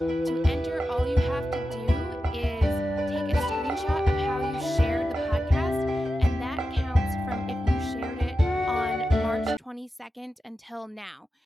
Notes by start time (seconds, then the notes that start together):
Already playing: E3 B4
0.08 E4 E5 G5 B5
0.27 E4 E5 B5
0.44 B3 E4 G4 B4 E5 G5 B5, bombo low
0.80 E4 E5 G5 B5, bombo rim
0.98 E4 E5 B5, bombo low
1.17 B2 E4 B4 E5 G5 B5, bombo low
1.52 E4 E5 G5 B5, bombo rim
1.70 E4 E5 B5
1.88 B3 E4 G4 B4 E5 G5 B5, bombo low
2.24 E4 E5 G5 B5, bombo rim, bombo low
2.43 E4 E5 B5, bombo low
2.61 G2 D4 G4 B4 D5 G5 B5, bombo low
2.97 B4 D5 G5 B5
3.16 B4 D5 B5
3.33 B3 D4 G4 B4 D5 G5 A5 B5, bombo low
3.40 B4 B5
3.49 A4 A5
3.64 A4 A5
3.70 G4 B4 D5 G5 B5, bombo rim
3.88 B4 D5 B5, bombo low
4.06 D3 G4 B4 D5 G5 B5, bombo low
4.42 B4 D5 G5 B5
4.53 G4 G5
4.60 E4 B4 D5 E5 B5
4.78 B3 D4 G4 B4 D5 G5 B5, bombo low
5.14 D4 B4 D5 G5 B5, bombo rim
5.32 B4 D5 B5, bombo low
5.50 C3 E4 G4 C5 E5 G5, bombo low
5.87 E4 C5 E5 G5
6.05 E4 C5 G5
6.22 C4 E4 G4 C5 E5 G5, bombo low
6.59 E4 C5 E5 G5, bombo rim
6.77 E4 C5 G5, bombo low
6.95 G2 E4 G4 C5 E5 G5, bombo low
7.31 E4 C5 E5 G5, bombo rim
7.49 E4 C5 G5
7.67 C4 E4 G4 C5 E5 G5, bombo low
8.03 E4 C5 E5 G5, bombo rim
8.20 E4 C5 G5, bombo low
8.39 D3 F4 A4 D5 F#5, bombo low
8.52 F#4
8.75 A4 D5 F#5
8.92 D5 F#5
9.10 A3 D4 F#4 A4 D5 E5 F#5, bombo low
9.46 D4 A4 D5 F#5, bombo rim